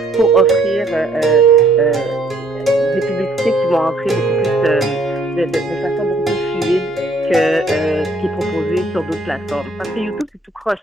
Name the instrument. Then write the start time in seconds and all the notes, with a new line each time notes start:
twelve-string acoustic guitar
Already playing: A#2 F4 C#5 D#5
0.14 A#4
0.49 C#5
0.87 F4
1.22 A#2 A#4
1.58 B2
1.93 C3 C5
2.30 G#4
2.66 C#5
3.02 G#4
3.38 C5
4.09 A#2 G#4
4.44 C3
4.81 C#3 F4
5.54 G#4
6.27 F4
6.62 F4
6.96 C#4
7.34 F#4
7.67 F#2 G#3 G#4
8.05 G#3
8.41 G#3
8.77 G#3
9.12 G#3
9.48 G#3
9.84 F2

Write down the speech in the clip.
pour offrir euh, euh, des publicités qui vont entrer beaucoup plus de, de, de, façon beaucoup plus fluide que ce qui est proposé sur d'autres plateformes. Parce que YouTube, c'est tout croche.